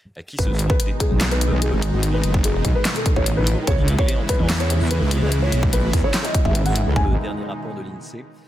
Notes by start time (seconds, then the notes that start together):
0.39 G#1 B2 D#3 G#3 D#4 B4, kick, closed hi-hat
0.49 G#1
0.59 closed hi-hat
0.70 B4, kick
0.80 closed hi-hat
1.00 G#4, kick, closed hi-hat
1.11 B1
1.21 snare, clap, closed hi-hat
1.31 B4, closed hi-hat
1.41 closed hi-hat
1.52 B1
1.62 G#4, closed hi-hat
1.73 G#1
1.82 open hi-hat
1.93 G#1 F#4
2.03 closed hi-hat
2.14 B4
2.24 F#1, closed hi-hat
2.34 kick
2.44 G#4, closed hi-hat
2.65 B1, kick, closed hi-hat
2.75 B4
2.85 snare, clap, closed hi-hat
2.96 A4, closed hi-hat
3.06 kick, closed hi-hat
3.16 A1 C#5, kick
3.26 closed hi-hat
3.37 B4
3.47 open hi-hat
3.67 C#2 C#3 E3 G#3 E4 C#5, kick, closed hi-hat
3.78 C#2
3.88 closed hi-hat
3.98 C#5, kick
4.08 closed hi-hat
4.29 B4, kick, closed hi-hat
4.40 E2
4.50 snare, clap, closed hi-hat
4.60 C#5, closed hi-hat
4.70 closed hi-hat
4.81 E2
4.91 B4, closed hi-hat
5.01 C#2
5.11 open hi-hat
5.22 C#2 G#4
5.32 closed hi-hat
5.42 C#5
5.52 B1, closed hi-hat
5.63 kick
5.73 B4, closed hi-hat
5.93 E2, kick, closed hi-hat
6.04 C#5
6.14 snare, clap, closed hi-hat
6.24 D#5, closed hi-hat
6.34 kick, closed hi-hat
6.45 G#1 E5, kick
6.55 closed hi-hat
6.66 F#5, closed hi-hat
6.76 open hi-hat
6.86 C#2
6.96 G#1 B2 D#3 G#3 D#4 G#5, kick, floor tom